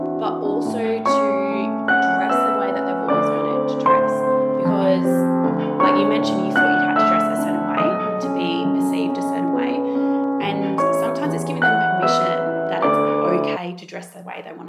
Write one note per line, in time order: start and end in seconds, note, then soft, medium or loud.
0.00 0.60 E2 soft
0.00 0.67 C4 soft
0.00 0.45 D4 soft
0.00 0.24 E4 soft
0.00 0.23 F#4 soft
0.00 0.23 E5 soft
0.00 0.66 F#5 medium
0.24 0.56 E4 soft
0.45 0.65 D4 soft
0.65 3.05 A2 soft
1.06 1.74 C#4 soft
1.06 1.85 C#5 medium
1.06 1.89 C#6 medium
1.51 2.14 A3 soft
1.88 2.53 C#4 soft
1.88 2.27 F#5 medium
1.88 2.29 F#6 medium
2.29 2.93 B3 soft
2.29 3.05 E5 soft
2.29 3.09 E6 medium
2.71 3.10 C#4 soft
3.08 4.61 D2 medium
3.08 3.83 D5 medium
3.08 3.87 D6 medium
3.51 4.11 C4 soft
3.86 4.49 A2 soft
3.86 4.99 C5 medium
3.86 5.03 C6 medium
4.25 4.64 C4 soft
4.65 5.41 F2 medium
5.05 5.39 C4 soft
5.05 5.39 G4 soft
5.44 7.77 D2 medium
5.80 6.43 D4 soft
5.80 6.54 C#5 medium
5.80 6.57 C#6 medium
6.20 6.82 A2 soft
6.56 7.22 D4 soft
6.56 6.94 F#5 medium
6.56 6.97 F#6 medium
6.96 7.64 A3 soft
6.96 7.76 E5 medium
6.96 7.80 E6 medium
7.38 7.80 D4 soft
7.77 10.34 B1 soft
7.77 9.91 D#5 medium
7.77 9.94 D#6 medium
8.23 8.91 C#4 soft
8.64 9.35 F#2 soft
9.10 9.79 C#4 soft
9.53 10.22 B3 soft
9.95 10.38 C#4 soft
10.40 12.81 A1 soft
10.78 11.46 E4 soft
10.78 11.58 C#5 medium
10.78 11.62 C#6 medium
11.23 11.88 E2 soft
11.62 12.29 E4 soft
11.62 12.01 F#5 medium
11.62 12.03 F#6 medium
12.02 12.68 B3 soft
12.02 12.79 E5 medium
12.02 12.83 E6 medium
12.46 12.85 E4 soft
12.82 13.57 D2 soft
12.82 13.57 D5 medium
12.82 13.57 D6 medium
13.24 13.57 E4 soft